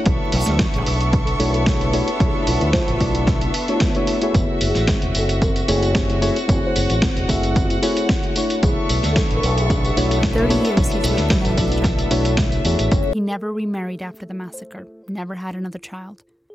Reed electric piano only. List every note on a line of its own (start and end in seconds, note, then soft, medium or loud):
0.00 1.36 A3 medium
0.00 1.37 D4 medium
0.00 1.37 E4 medium
0.00 1.37 F#4 medium
0.00 1.37 C#5 medium
1.39 1.63 A3 medium
1.39 1.63 D4 medium
1.39 1.64 E4 medium
1.39 1.64 F#4 medium
1.39 1.64 C#5 loud
1.67 1.89 A3 medium
1.67 1.89 D4 medium
1.67 1.90 E4 medium
1.67 1.90 F#4 medium
1.67 1.90 C#5 medium
1.93 2.08 A3 medium
1.93 2.08 D4 medium
1.93 2.08 E4 medium
1.93 2.08 F#4 medium
1.93 2.09 C#5 loud
2.20 2.97 A3 medium
2.20 2.97 D4 medium
2.20 2.98 E4 medium
2.20 2.98 F#4 medium
2.20 2.98 C#5 loud
3.00 3.51 A3 medium
3.00 3.51 D4 medium
3.00 3.51 E4 medium
3.00 3.51 F#4 medium
3.00 3.51 D5 medium
3.68 3.92 A3 medium
3.68 3.92 D4 medium
3.68 3.92 E4 medium
3.68 3.92 F#4 medium
3.68 3.92 C#5 medium
3.95 4.18 A3 medium
3.95 4.19 D4 medium
3.95 4.19 E4 medium
3.95 4.19 F#4 medium
3.95 4.19 C#5 medium
4.21 5.65 A3 medium
4.21 5.65 E4 medium
4.21 5.66 F#4 medium
4.21 5.66 G#4 medium
4.21 5.66 C#5 medium
5.68 5.92 A3 medium
5.68 5.92 E4 medium
5.68 5.92 F#4 medium
5.68 5.92 G#4 medium
5.68 5.92 C#5 loud
5.94 6.18 A3 medium
5.94 6.18 E4 medium
5.94 6.18 F#4 medium
5.94 6.18 G#4 medium
5.94 6.18 C#5 medium
6.21 6.36 A3 loud
6.21 6.37 E4 medium
6.21 6.37 F#4 medium
6.21 6.37 G#4 medium
6.21 6.37 C#5 loud
6.47 7.25 A3 medium
6.47 7.26 E4 medium
6.47 7.26 F#4 medium
6.47 7.26 G#4 medium
6.47 7.27 C#5 loud
7.28 7.79 A3 medium
7.28 7.79 E4 medium
7.28 7.80 F#4 medium
7.28 7.80 G#4 medium
7.28 7.80 E5 medium
7.82 8.33 A3 medium
7.82 8.33 E4 medium
7.82 8.33 F#4 medium
7.82 8.33 G#4 medium
7.82 8.34 C#5 loud
8.36 9.94 A3 medium
8.36 9.94 D4 medium
8.36 9.94 E4 medium
8.36 9.94 F#4 medium
8.36 9.95 C#5 medium
9.97 10.21 A3 medium
9.97 10.21 D4 medium
9.97 10.21 E4 medium
9.97 10.21 F#4 medium
9.97 10.21 C#5 loud
10.23 10.46 E4 medium
10.23 10.47 C#5 medium
10.50 10.65 A3 loud
10.50 10.65 D4 medium
10.50 10.65 E4 medium
10.50 10.65 F#4 medium
10.50 10.65 C#5 loud
10.76 11.54 A3 medium
10.76 11.54 D4 medium
10.76 11.54 E4 medium
10.76 11.55 F#4 medium
10.76 11.55 C#5 loud
11.57 12.08 A3 medium
11.57 12.08 D4 medium
11.57 12.08 E4 medium
11.57 12.08 F#4 medium
11.57 12.08 D5 medium
12.11 12.62 A3 medium
12.11 12.62 D4 medium
12.11 12.62 E4 medium
12.11 12.62 F#4 medium
12.11 12.62 C#5 loud
12.64 13.13 A3 medium
12.64 13.13 E4 medium
12.64 13.13 F#4 medium
12.64 13.13 G#4 medium
12.64 13.13 C#5 medium